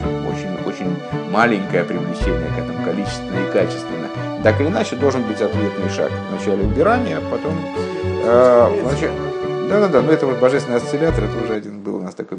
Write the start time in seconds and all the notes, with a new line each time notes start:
Already playing: F#5
0.02 D2 D3 D4 A4 D5
0.30 D3 A4
0.55 D3 C#4 A4
0.84 D3 A4
0.98 B3
1.10 D3 A3 A4
1.39 D3 A4
1.67 D3 A3 A4
1.95 D3 A4
2.21 B1 B2 B3 B4 F#5, taiko
2.49 B2 B4
2.77 B2 B4
3.05 B2 B4, taiko
3.33 B2 E4 B4
3.60 B2 B4
3.89 B2 B4
4.16 B2 D4 B4
4.42 G1 G2 C#4 D5 G5
4.46 B4
4.71 G2 B4
4.97 G2 B3 B4
5.26 G2 B4
5.41 A3
5.53 G2 G3 B4
5.81 G2 B4
6.09 G2 G3 B4
6.37 G2 B4
6.63 F#1 F#2 C#4 A4 C#5 A5, taiko
6.92 F#2 A4
7.19 F#2 A4
7.47 F#2 A4
7.74 F#2 F#4 A4
8.02 F#2 A4
8.31 F#2 A4
8.60 F#2 E4 A4
8.85 D2 D3 F#4 A4 D5 F#5
9.15 D3 A4
9.43 D3 A4
9.71 D3 A4
9.98 D3 A4 B4
10.26 D3 A4
10.54 D3 A4
10.81 D3 A4
11.08 B1 B2 F#4 B4, taiko
11.38 B2 B4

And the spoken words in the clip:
очень, очень маленькое привлечение к этому, количественно и качественно. Так или иначе, должен быть ответный шаг. Вначале убирание, потом... Э, вначале, да, да, да, но это вот божественный осциллятор, это уже один был у нас такой